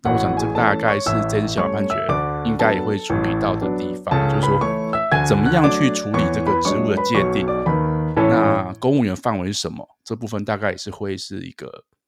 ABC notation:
X:1
M:4/4
L:1/8
Q:"Swing" 1/4=118
K:A
V:1 name="Grand piano"
[Ff] [Gg] [Aa] [cc'] [ee']2 [cc'] [ee'] | [dd']2 [Aa]4- [Aa] z | [Aa] [Bb] [cc'] [ee'] [gg'] [ff'] [dd']2 | [cc'] [Bb] [cc'] [Bb] [cc'] [dd'] [Bb]2 |
[A,,E,CEAca] z6 z |]
V:2 name="Grand piano" clef=bass
[A,,,A,,]2 [E,A,C]2 [A,,,A,,]2 [=G,A,C]2 | [D,,D,]2 [F,B,D]2 [A,,,A,,]2 [F,B,D]2 | [C,,C,]2 [E,A,E]2 [D,,D,]2 [F,A,D]2 | [E,,E,]2 [F,G,D]2 [B,,,B,,]2 [^D,,^D,]2 |
z8 |]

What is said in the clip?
那我想这个大概是这次宪法判决应该也会处理到的地方，就是说怎么样去处理这个职务的界定。那公务员范围是什么？这部分大概也是会是一个